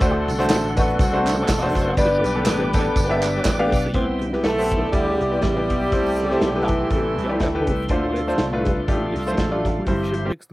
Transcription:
Already playing: A4 C6
0.00 D2 D3 A3 D4 F#4 C5 D5 F#5, kick, closed hi-hat, tambourine
0.28 C2, closed hi-hat, tambourine
0.38 A3 D4 F#4 C5, snare
0.50 A1, snare, clap, closed hi-hat, tambourine
0.76 A3 D4 F#4 B4, kick, closed hi-hat, tambourine
0.99 C2 A3 C4 F#4, kick, closed hi-hat, tambourine
1.13 A3 D4 F#4 C5
1.26 clap, closed hi-hat, tambourine
1.37 C4 F#4 A4
1.48 E1, kick, snare, clap, closed hi-hat, tambourine
1.62 A3 D4 F#4 C5
1.74 F#1 C5, kick, snare, closed hi-hat, tambourine
1.97 G1 G2 B3 D4 G4 B4 D5 G5 D6, kick, closed hi-hat, tambourine
2.24 B1, closed hi-hat, tambourine
2.35 B3 D4 G4 A4
2.46 A1, snare, clap, closed hi-hat, tambourine
2.73 B3 D4 G4 A4, kick, closed hi-hat, tambourine
2.96 G1, kick, closed hi-hat, tambourine
3.10 B3 D4 G4 E5
3.23 clap, closed hi-hat, tambourine
3.45 A1, kick, snare, clap, closed hi-hat, tambourine
3.59 B3 D4 G4 F5
3.72 B1, kick, closed hi-hat, tambourine
3.93 C2 C3 G3 B3 E4 G4 C5 E5 G5 C6, kick, closed hi-hat
4.22 closed hi-hat
4.33 B3 E4 G4 B4, snare
4.44 B1 A3 E4 A4, snare, closed hi-hat
4.58 B3 E4 G4 C5
4.71 kick, closed hi-hat
4.92 D2 G3 B3 E4 G4 B4, kick, closed hi-hat
5.21 C2, closed hi-hat
5.32 B3 E4 G4 D5
5.41 A1 G3 B3 E4 G4, kick, snare, closed hi-hat
5.56 B3 E4 G4 D5
5.70 B1, kick, closed hi-hat
5.91 C2 C3 A3 E4 G4 A4 C5 C6, kick, closed hi-hat
6.20 closed hi-hat
6.30 A3 E4 G4 C5, snare
6.41 B1, snare, closed hi-hat
6.55 A3 E4 G4 B4
6.68 E3, kick, closed hi-hat
6.90 A1 G3 A3 E4 G4 A4, kick, closed hi-hat
7.18 C2, closed hi-hat
7.29 A3 E4 G4 D5
7.40 D2, kick, snare, closed hi-hat
7.55 A3 E4 G4 B4
7.67 C2, kick, closed hi-hat
7.89 D2 D3 F3 A3 D4 F4 C5 D5 F5, kick, closed hi-hat
8.16 closed hi-hat
8.28 A3 D4 F4 C5, snare
8.38 C2, snare, closed hi-hat
8.53 A3 D4 F4 B4
8.65 kick, closed hi-hat
8.88 A1 A3 D4 F4 G4, kick, closed hi-hat
9.16 C2, closed hi-hat
9.26 A3 D4 F4 C5
9.37 A1, kick, snare, closed hi-hat
9.51 A3 D4 F4 D5
9.65 kick, snare, closed hi-hat
9.86 G1 G2 E3 G3 C4 E4 G4 C5 E5 C6, kick, closed hi-hat
10.14 closed hi-hat
10.25 G3 C4 E4 G4

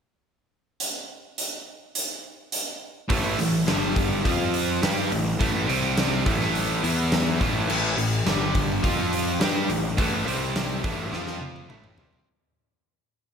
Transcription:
0.80 closed hi-hat
1.38 closed hi-hat
1.95 closed hi-hat
2.52 closed hi-hat
3.09 A1 A2 E3 A3, kick, open hi-hat
3.39 A1 A2 E3, snare, open hi-hat
3.66 G1 G2 D3 G3, snare, open hi-hat
3.96 kick, open hi-hat
4.24 F2 F3 C4 F4, kick, open hi-hat
4.54 open hi-hat
4.82 G2 G3 D4 G4, snare, open hi-hat
5.11 A1 A2 E3, open hi-hat
5.39 A1 A2 E3 A3, kick, open hi-hat
5.68 C2 C3 G3 C4, open hi-hat
5.97 snare, open hi-hat
6.25 A1 A2 E3 A3, kick, open hi-hat
6.41 snare
6.55 open hi-hat
6.83 E2 E3 B3 E4, open hi-hat
7.12 snare, open hi-hat
7.40 A1 A2 E3 A3, kick, open hi-hat
7.68 A1 A2 E3 A3, crash
7.98 A1 A2 E3, open hi-hat
8.25 G1 G2 D3 G3, snare, open hi-hat
8.55 kick, open hi-hat
8.83 F2 F3 C4 F4, kick, open hi-hat
9.13 open hi-hat
9.40 G2 G3 D4 G4, snare, open hi-hat
9.70 A1 A2 E3, open hi-hat
9.97 A1 A2 E3 A3, kick, open hi-hat
10.27 C2 C3 G3 C4, open hi-hat
10.56 snare, open hi-hat
10.83 A1 A2 E3 A3, kick, open hi-hat
11.12 F2 F3 C4 F4, snare
11.27 snare
11.41 high tom
11.56 high tom
11.69 A1 A2 E3 A3, mid tom
11.84 mid tom
11.98 C2 C3 G3 C4, floor tom
12.13 floor tom

